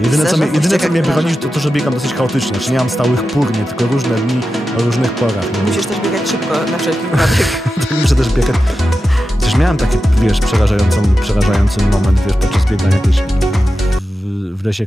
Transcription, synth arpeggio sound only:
X:1
M:4/4
L:1/16
Q:1/4=120
K:E
V:1 name="Synth arpeggio sound"
E E z F z e z B E E z F z e z B | E E z F z e z B E E z F z e z B | E E z F E E z F E E z F E E z F | E E E E E E E E E E E E E E E E |
E E z F z e z B z B z F z E z F | E E z F z e z B z B z F z E z F | C C z F z f z c z c z F z C z F |]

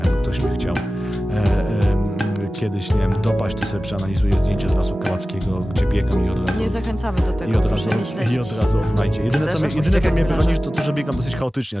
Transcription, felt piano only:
X:1
M:4/4
L:1/8
Q:"Swing 16ths" 1/4=84
K:B
V:1 name="Felt piano"
B G4- G z2 | =A c4- c d z | B G4- G z2 | =A c4- c d z |]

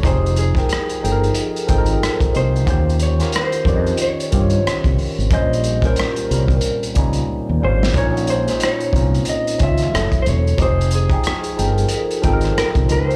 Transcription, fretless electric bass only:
X:1
M:4/4
L:1/16
Q:"Swing 16ths" 1/4=91
K:Bbdor
V:1 name="Fretless electric bass" clef=bass
F,,,4 z2 G,,,2 z2 A,,,2 z2 C,,2 | E,,4 z2 F,,2 z2 G,,2 z C,, z A,,, | B,,,4 z2 C,,2 z2 D,,2 z E,, A,,,2 | B,,,4 z2 C,,2 z2 D,,2 _G,,, z _F,,,2 |
F,,,4 z2 G,,,2 z2 A,,,2 z C,, D,,2 |]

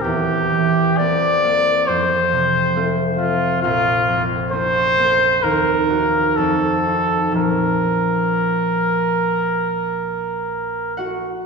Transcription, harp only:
X:1
M:4/4
L:1/8
Q:1/4=64
K:Bbm
V:1 name="Harp"
z8 | z8 | z6 z [Gg] |]
V:2 name="Harp"
[=E,,B,C] =E, [B,C=G] B, F,, C, [=A,CF] A, | B,,, F,, [B,DF] B, E,, [EG] F,, [EF] | [B,,,F,DF]8 |]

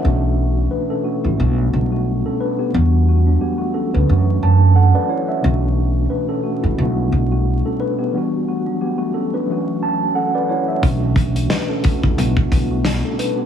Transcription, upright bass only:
X:1
M:4/4
L:1/16
Q:"Swing 16ths" 1/4=89
K:Bm
V:1 name="Upright bass" clef=bass
B,,,4 z3 A,,, B,,,2 B,,,3 z3 | E,,4 z3 D,, F,,2 F,,3 z3 | B,,,4 z3 A,,, B,,,2 B,,,3 z3 | z16 |
B,,,4 z3 A,,, B,,,2 B,,,3 z3 |]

